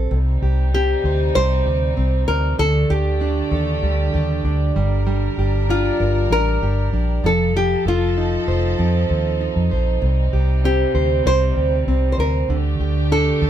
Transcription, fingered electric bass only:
0.11 C2
0.42 C2
1.04 D2
1.35 C2
1.66 D2
1.97 C2
2.28 D2
2.59 D2
2.90 D2
3.51 D#2
3.83 D2
4.14 D#2
4.45 D2
4.76 G1
5.38 G1
6.00 G1
6.30 A1
6.62 G1
6.92 A#1
7.23 F1
7.86 F1
8.48 F1
8.79 F2
9.10 D#2
9.56 F2
9.71 A#1
10.02 C2
10.33 C2
10.94 D2
11.25 C2
11.56 D2
11.87 C2
12.18 D2
12.49 D2
12.79 D2
13.41 D#2

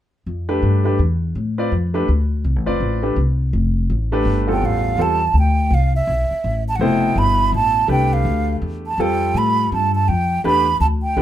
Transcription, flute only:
4.52 G5
4.65 F5
5.02 A5
5.39 G5
5.74 F5
5.96 E5
6.69 A5
6.76 F#5
6.83 G5
7.18 B5
7.55 A5
7.91 G5
8.13 F5
8.87 A5
9.01 G5
9.38 B5
9.74 A5
9.95 A5
10.08 G5
10.46 B5
10.81 A5
11.03 G5

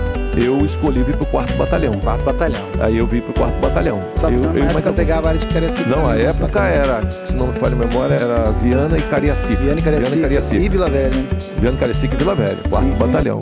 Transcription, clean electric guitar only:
0.06 muted clean electric guitar stroke
0.15 B3
0.33 A3
0.60 G3
0.69 muted clean electric guitar stroke
0.87 G3
1.13 A3
1.22 muted clean electric guitar stroke
1.40 B3
1.49 B3
1.67 muted clean electric guitar stroke
1.93 D4
2.20 muted clean electric guitar stroke
2.29 B3
2.47 A3
2.74 F#3
2.83 muted clean electric guitar stroke
3.01 F#3
4.35 muted clean electric guitar stroke
4.44 B3
4.62 A3
4.89 G3
4.98 muted clean electric guitar stroke
5.15 G3
5.42 A3
5.51 muted clean electric guitar stroke
5.68 B3
5.78 B3
5.95 muted clean electric guitar stroke
6.22 D4
6.49 muted clean electric guitar stroke
6.58 B3
6.75 A3
7.02 F#3
7.11 muted clean electric guitar stroke
7.29 F#3
7.56 A3
7.65 muted clean electric guitar stroke
7.83 B3
7.92 B3
8.10 muted clean electric guitar stroke
8.37 D4
8.64 muted clean electric guitar stroke
8.72 B3
8.90 A3
9.17 G3
9.26 muted clean electric guitar stroke
9.44 G3
9.71 A3
9.80 muted clean electric guitar stroke
9.97 B3
10.06 B3
10.25 muted clean electric guitar stroke
10.51 D4
10.78 muted clean electric guitar stroke
10.87 B3
11.04 A3
11.31 F#3
11.40 muted clean electric guitar stroke
11.58 F#3
11.85 A3
11.94 muted clean electric guitar stroke
12.12 B3
12.20 B3
12.39 muted clean electric guitar stroke
12.65 D4
12.92 muted clean electric guitar stroke
13.01 B3
13.19 A3

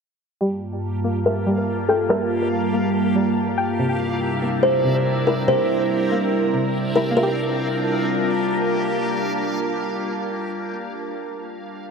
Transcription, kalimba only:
1.26 A#4
1.89 A4
2.10 A#4
4.63 C5
5.27 A#4
5.48 C5
6.96 A#4
7.17 A#4

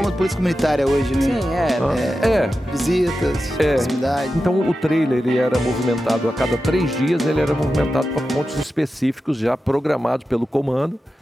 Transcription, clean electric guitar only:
0.04 muted clean electric guitar stroke
0.19 D4 F4 A4
0.31 muted clean electric guitar stroke
0.47 muted clean electric guitar stroke
0.74 muted clean electric guitar stroke
0.86 C#4 F4 A#4
1.02 muted clean electric guitar stroke
1.14 C#4 F4 A#4
1.29 muted clean electric guitar stroke
1.42 muted clean electric guitar stroke
1.57 C#4 F4 A#4
1.69 muted clean electric guitar stroke
1.84 muted clean electric guitar stroke
2.12 muted clean electric guitar stroke
2.24 muted clean electric guitar stroke
2.39 C#4 F4 A#4
2.52 muted clean electric guitar stroke
2.67 muted clean electric guitar stroke
2.79 muted clean electric guitar stroke
2.94 muted clean electric guitar stroke
3.06 C#4 F4 A#4
3.22 C#4 F4 A#4
3.34 D#4 G4 C5
3.50 muted clean electric guitar stroke
3.62 muted clean electric guitar stroke
3.77 D#4 G4 C5
3.89 muted clean electric guitar stroke
4.04 muted clean electric guitar stroke
4.32 muted clean electric guitar stroke
4.44 muted clean electric guitar stroke
4.59 D#4 G4 A4
4.72 D#4 G4 A4
4.88 muted clean electric guitar stroke
5.15 muted clean electric guitar stroke
5.27 D#4 G4 A4
5.42 muted clean electric guitar stroke
5.54 C4 D4 A4
5.82 C4 D4 A4
5.97 C4 D4 A4
6.25 muted clean electric guitar stroke
6.37 C4 D4 A4
6.53 muted clean electric guitar stroke
6.65 muted clean electric guitar stroke
6.80 C4 D4 A4
6.92 C4 D4 A4
7.08 muted clean electric guitar stroke
7.20 muted clean electric guitar stroke
7.35 C4 D4 A#4
7.47 muted clean electric guitar stroke
7.62 muted clean electric guitar stroke
7.74 D#4 G4 C5
8.02 D#4 G4 C5
8.18 D#4 G4 A#4
8.45 muted clean electric guitar stroke
8.57 D#4 G4 C5

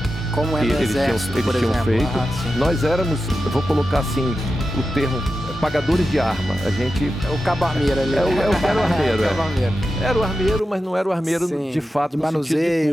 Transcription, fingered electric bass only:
0.04 A1
0.70 F#1
1.74 G1
2.00 B0
2.65 A1
3.30 F#1
3.96 D1
4.33 B0
4.61 B0
5.26 A1
5.92 F#1
6.96 G1
7.22 B0
7.87 A1
8.52 F#1
9.56 G1
9.83 B0
10.48 A1

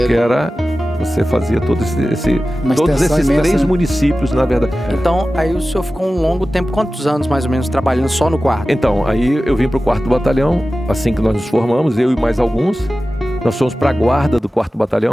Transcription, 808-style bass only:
Already playing: G#1
0.59 D#2
1.21 D#2
1.62 D#2
2.24 F1
2.86 F1
3.69 D#1
3.90 A#1
4.52 G#1
4.72 A#2
4.83 G#1
4.93 A#1
5.55 F1
6.17 G#1
7.21 D#2
7.83 D#2
8.24 D#2
8.86 F1
9.48 F1
10.31 D#1
10.52 A#1
11.14 G#1
12.17 F1
12.79 G#1
13.83 D#2

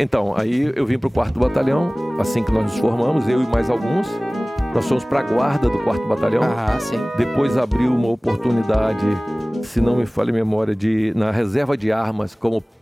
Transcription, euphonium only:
1.70 G#3
2.22 G#3
2.74 G#3
3.26 G#3
3.79 G3
4.33 G3
4.86 G3
5.39 G3
5.91 G#3
6.43 G#3
6.96 G#3
7.47 G#3
7.97 G3
8.49 G3
9.00 G#3
9.52 G#3
9.78 G#3

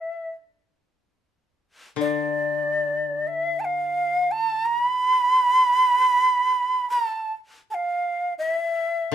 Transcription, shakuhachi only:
Already playing: E5
2.01 D5
3.27 E5
3.60 A5
3.65 F5
4.31 A5
4.66 A#5
4.83 B5
6.90 A#5
7.07 A5
7.71 F5 A5
8.39 E5

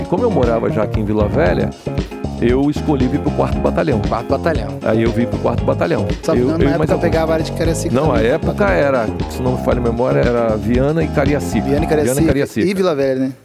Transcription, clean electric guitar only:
0.05 muted clean electric guitar stroke
0.17 muted clean electric guitar stroke
0.31 F#3 C#4 F4 A#4
0.44 muted clean electric guitar stroke
0.56 F#3 C#4 F4 A#4
0.69 muted clean electric guitar stroke
0.83 muted clean electric guitar stroke
0.96 muted clean electric guitar stroke
1.10 muted clean electric guitar stroke
1.21 F#3 C#4 F4 A#4
1.35 F#3 C#4 F4 A#4
1.47 G#3 C4 F4 G#4
1.72 muted clean electric guitar stroke
1.86 G#3 C4 F4 G#4
2.11 G#3 C4 F4 G#4
2.24 muted clean electric guitar stroke
2.37 muted clean electric guitar stroke
2.50 muted clean electric guitar stroke
2.65 muted clean electric guitar stroke
2.76 G#3 C4 F4 G#4
2.90 G#3 C4 F4 G#4
3.03 muted clean electric guitar stroke
3.16 G#3 C4 F4 G#4
3.28 G#3 C4 F4 G#4
3.42 muted clean electric guitar stroke
3.55 G#3 C4 F4 G#4
3.79 muted clean electric guitar stroke
3.93 G#3 C4 F4 G#4
4.19 G#3 C4 F4 G#4
4.31 muted clean electric guitar stroke
4.45 muted clean electric guitar stroke
4.56 muted clean electric guitar stroke
4.70 muted clean electric guitar stroke
4.82 G#3 C4 F4 G#4
4.95 muted clean electric guitar stroke
5.07 muted clean electric guitar stroke
5.20 G#3 C4 F4 G#4
5.33 G#3 C4 F4 G#4
5.46 muted clean electric guitar stroke
5.59 F#3 A#3 C#4 G#4
5.84 muted clean electric guitar stroke
5.97 F#3 A#3 C#4 G#4
6.23 F#3 A#3 C#4 G#4
6.36 muted clean electric guitar stroke
6.51 muted clean electric guitar stroke
6.63 muted clean electric guitar stroke
6.77 muted clean electric guitar stroke
6.88 F#3 A#3 C#4 G#4
7.03 F#3 A#3 C#4 G#4
7.15 muted clean electric guitar stroke
7.28 F#3 A#3 C#4 G#4
7.41 F#3 A#3 C#4 G#4
7.54 muted clean electric guitar stroke
7.66 F#3 A#3 C#4 G#4
7.91 muted clean electric guitar stroke
8.05 F#3 A#3 C#4 G#4
8.17 muted clean electric guitar stroke
8.31 F#3 A#3 C#4 G#4
8.43 muted clean electric guitar stroke
8.56 muted clean electric guitar stroke
8.69 muted clean electric guitar stroke
8.82 muted clean electric guitar stroke
8.93 F#3 A#3 C#4 G#4
9.08 F#3 A#3 C#4 G#4
9.19 muted clean electric guitar stroke
9.34 F#3 A#3 C#4 G#4
9.45 F#3 A#3 C#4 G#4
9.60 muted clean electric guitar stroke
9.72 G#3 C4 F4 G#4
9.97 muted clean electric guitar stroke
10.10 G#3 C4 F4 G#4
10.38 G#3 C4 F4 G#4
10.63 muted clean electric guitar stroke
10.76 muted clean electric guitar stroke
10.90 muted clean electric guitar stroke
11.03 G#3 C4 F4 G#4
11.17 G#3 C4 F4 G#4
11.42 G#3 C4 F4 G#4
11.53 G#3 C4 F4 G#4
11.67 muted clean electric guitar stroke
11.78 G#3 C4 F4 G#4
12.05 muted clean electric guitar stroke
12.18 G#3 C4 F4 G#4

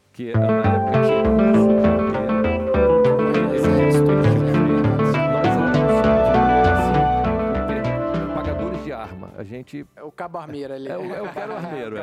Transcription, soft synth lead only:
0.34 E5
0.64 G5
0.95 E5
1.55 D5
2.14 C5
2.67 C5
2.74 B4
3.34 A4
5.15 E5
5.44 F#5
5.75 E5
6.04 E5
6.34 F#5
6.94 F#5
7.24 E5

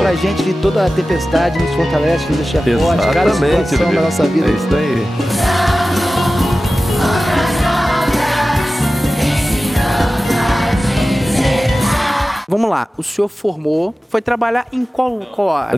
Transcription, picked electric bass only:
Already playing: D#2
0.15 D#2
0.39 D#3
1.11 C2
1.58 C#2
2.30 C#2
3.02 C#2
3.76 F#2
3.98 F#2
4.21 F#3
4.95 A#2
5.43 F#2
6.16 F#2
6.89 F#1
7.11 G#1
7.36 A#1
7.61 B1
8.08 A#1
8.56 B2
9.05 D#2
9.29 G#1
9.76 G#1
10.00 G#1
10.48 G#1
10.96 A#1
11.45 B1
11.69 B1

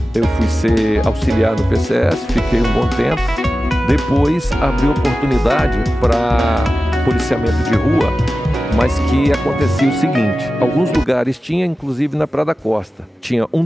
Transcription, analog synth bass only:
0.23 D#2
0.68 D#2
0.95 C#2
1.22 D#2
1.31 F#2
1.58 F#2
1.76 E2
2.02 F#2
2.29 E1
2.38 F#1
3.10 F#1
3.18 F#1
3.45 B1
3.90 C#2
4.16 F#2
4.44 E1
4.52 F#1
5.24 G#1
5.33 G#1
5.59 F#1
6.04 C#2
6.30 B1
6.40 D#2
6.57 C#2
6.67 D#2
7.38 D#2
7.47 D#2
7.73 G#2
8.19 A#2
8.45 D#3
8.72 C#2
8.81 D#2
9.53 F#2
9.61 F#2
10.95 G#1

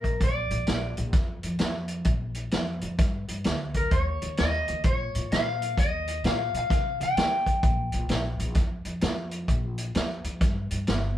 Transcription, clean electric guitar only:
Already playing: A#4
0.24 D5
3.77 A#4
3.92 C#5
4.39 D#5
4.86 C#5
5.32 F5
5.79 D#5
6.26 F5
6.57 F5
7.03 G5

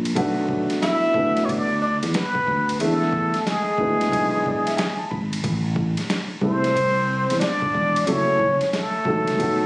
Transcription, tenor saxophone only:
0.82 E4
1.44 C#4
1.48 D4
1.82 D4
2.15 B3
2.80 A3
3.46 G#3
6.42 C4
7.39 D4
8.05 C#4
8.72 A3

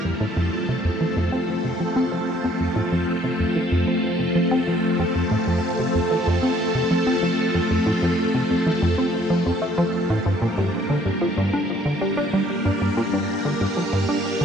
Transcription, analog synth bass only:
0.04 F2
0.20 A2
0.36 F2
0.68 C3
0.84 F2
1.00 E3
1.16 F2
1.32 C4
1.64 C3
1.80 F3
1.96 C4
2.12 F3
2.44 F2
2.60 F2
2.76 A2
2.92 F2
3.24 C3
3.40 F2
3.56 E3
3.72 F2
3.88 C4
4.19 C3
4.35 F3
4.51 C4
4.67 F3
4.99 F2
5.15 F2
5.31 A2
5.47 F2
5.79 C3
5.95 F2
6.11 E3
6.27 F2
6.43 C4
6.75 C3
6.91 F3
7.07 C4
7.23 F3
7.54 F2
7.70 F2
7.86 A2
8.02 F2
8.34 C3
8.50 F2
8.66 E3
8.82 F2
8.98 C4
9.30 F3
9.46 F2
9.62 A3
9.78 F3
10.10 A2
10.26 G2
10.42 A#2
10.58 G2
10.90 D3
11.05 G2
11.21 F3
11.37 G2
11.53 D4
11.85 D3
12.01 G3
12.17 D4
12.33 G3
12.65 G2
12.81 G2
12.97 A#2
13.13 G2
13.45 D3
13.61 G2
13.77 F3
13.93 G2
14.09 D4
14.41 D3

